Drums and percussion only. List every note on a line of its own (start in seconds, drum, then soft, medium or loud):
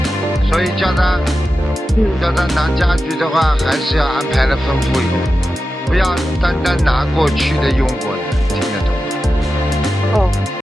0.05 snare loud
0.05 closed hi-hat soft
0.36 kick loud
0.53 closed hi-hat medium
0.66 closed hi-hat medium
0.97 kick loud
1.27 snare loud
1.27 closed hi-hat medium
1.46 kick medium
1.76 closed hi-hat medium
1.89 kick loud
1.89 closed hi-hat soft
2.37 snare soft
2.37 closed hi-hat medium
2.50 snare loud
2.50 closed hi-hat soft
2.81 kick loud
2.98 closed hi-hat medium
3.11 closed hi-hat medium
3.41 kick loud
3.41 snare soft
3.59 closed hi-hat medium
3.72 snare loud
3.72 closed hi-hat soft
3.90 kick medium
4.21 closed hi-hat medium
4.33 kick loud
4.33 closed hi-hat soft
4.82 snare soft
4.82 closed hi-hat medium
4.95 snare loud
4.95 closed hi-hat soft
5.26 kick loud
5.43 closed hi-hat medium
5.56 closed hi-hat soft
5.87 kick loud
6.05 closed hi-hat medium
6.18 snare loud
6.18 closed hi-hat soft
6.35 kick medium
6.66 closed hi-hat medium
6.79 kick loud
6.79 closed hi-hat soft
7.27 snare medium
7.27 closed hi-hat medium
7.40 snare loud
7.40 closed hi-hat soft
7.71 kick loud
7.89 closed hi-hat medium
8.01 closed hi-hat medium
8.32 kick loud
8.32 snare soft
8.36 snare soft
8.41 snare soft
8.45 snare soft
8.50 snare soft
8.50 closed hi-hat medium
8.53 snare soft
8.56 snare soft
8.59 snare soft
8.62 snare loud
8.62 closed hi-hat soft
8.81 kick medium
9.11 closed hi-hat medium
9.24 kick loud
9.24 closed hi-hat soft
9.42 snare soft
9.72 snare medium
9.72 closed hi-hat medium
9.84 snare loud
9.84 closed hi-hat medium
10.16 kick loud
10.33 closed hi-hat medium
10.46 closed hi-hat medium